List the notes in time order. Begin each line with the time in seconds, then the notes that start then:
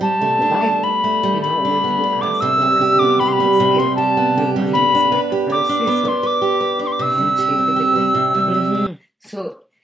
0.00 G3 A5
0.21 A3
0.42 D4
0.61 B3
0.83 D4 B5
1.04 A3
1.23 G3
1.41 A3 B5
1.65 D4
1.84 B3
2.04 D4
2.21 A3 D6
2.40 C3 E6
2.62 G3
2.81 G4
2.99 B3 D6
3.20 G4 B5
3.28 C6
3.33 B5
3.40 G3
3.60 C3
3.79 G3 C6
3.96 G4 A5
4.17 B3
4.38 G4
4.56 G3
4.73 B3 B5
4.95 D4
5.12 B4
5.32 G4
5.50 B4 D6
5.69 D4
5.87 B3
6.05 D4 C6
6.23 B4 D6
6.42 G4
6.61 B4
6.79 D4
6.84 C6 D6
6.92 D6
6.99 C3 E6
7.18 G3
7.39 G4
7.58 C4
7.76 G4
7.96 G3
8.15 C3
8.34 G3
8.54 G4
8.75 C4